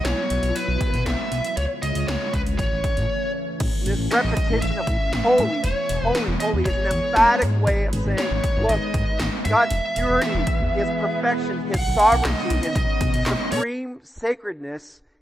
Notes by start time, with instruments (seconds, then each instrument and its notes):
Already playing: string machine F#3 B3 E4
0.04 analog synth bass B1, lead electric guitar C#5, snare, closed hi-hat
0.30 analog synth bass B1, closed hi-hat
0.43 analog synth bass B1, closed hi-hat
0.55 lead electric guitar B4, closed hi-hat
0.68 analog synth bass B1
0.81 kick, closed hi-hat
0.93 analog synth bass B2, closed hi-hat
1.06 analog synth bass B1, lead electric guitar E5, snare, closed hi-hat
1.31 analog synth bass B1, closed hi-hat
1.45 closed hi-hat
1.57 analog synth bass C#2, string machine C#3 G#3 F4, lead electric guitar C#5, closed hi-hat
1.82 analog synth bass C#2, lead electric guitar D#5, closed hi-hat
1.95 analog synth bass C#2, closed hi-hat
2.08 analog synth bass C#2, lead electric guitar C#5, snare, closed hi-hat
2.33 analog synth bass C#2, lead electric guitar B4, kick, closed hi-hat
2.46 analog synth bass C#2, closed hi-hat
2.58 analog synth bass A1, string machine E3 A3 C#4, lead electric guitar C#5, kick, closed hi-hat
2.71 analog synth bass A1
2.84 kick, closed hi-hat
2.97 analog synth bass A2, closed hi-hat
3.60 analog synth bass A1, string machine E3 A3 C#4, kick, closed hi-hat, crash
3.86 analog synth bass A1, closed hi-hat
3.98 analog synth bass A1
4.11 lead electric guitar D#5, snare, closed hi-hat
4.24 analog synth bass A1
4.37 kick, closed hi-hat
4.49 analog synth bass A2
4.62 analog synth bass A1, lead electric guitar E5, closed hi-hat
4.87 analog synth bass A2, kick, closed hi-hat
5.13 analog synth bass A1, lead electric guitar E5, snare, closed hi-hat
5.38 analog synth bass A2, closed hi-hat
5.64 analog synth bass E1, string machine B3 G#4, lead electric guitar C#5, closed hi-hat
5.89 analog synth bass E1, closed hi-hat
6.02 analog synth bass E1, lead electric guitar B4
6.15 lead electric guitar B4, snare, closed hi-hat
6.27 analog synth bass E1
6.40 lead electric guitar D#5, closed hi-hat
6.53 analog synth bass E2
6.65 analog synth bass E1, lead electric guitar C#5, kick, closed hi-hat
6.91 analog synth bass E2, closed hi-hat
7.16 analog synth bass E1, snare, closed hi-hat
7.42 analog synth bass G#2, string machine G#3 D#4 B4, closed hi-hat
7.67 kick, closed hi-hat
7.93 analog synth bass G#1, closed hi-hat
8.05 analog synth bass G#1
8.18 lead electric guitar C#5, snare, closed hi-hat
8.31 analog synth bass G#1
8.44 kick, closed hi-hat
8.56 analog synth bass G#2
8.69 analog synth bass G#1, lead electric guitar D#5, closed hi-hat
8.94 analog synth bass G#2, kick, closed hi-hat
9.19 analog synth bass G#1, lead electric guitar D#5, snare, closed hi-hat
9.45 analog synth bass G#2, lead electric guitar E5, closed hi-hat
9.70 analog synth bass E1, string machine E3 B3 G#4, closed hi-hat, swell
9.96 analog synth bass E1, closed hi-hat
10.09 analog synth bass E1
10.22 snare, closed hi-hat
10.34 analog synth bass E1
10.47 kick, closed hi-hat
10.60 analog synth bass E2
11.74 analog synth bass B1, string machine B3 C#4 D#4, lead electric guitar F#5, kick, closed hi-hat, crash
11.87 analog synth bass B1
11.99 closed hi-hat
12.12 analog synth bass B1, closed hi-hat
12.25 analog synth bass B1, lead electric guitar D#5, snare, clap, closed hi-hat
12.50 analog synth bass B1, closed hi-hat
12.63 closed hi-hat
12.76 analog synth bass B1, lead electric guitar D#5, kick, closed hi-hat
13.01 analog synth bass B1, kick, closed hi-hat
13.14 analog synth bass B1, closed hi-hat
13.26 analog synth bass B1, snare, clap, closed hi-hat
13.52 analog synth bass B2, lead electric guitar C#5, open hi-hat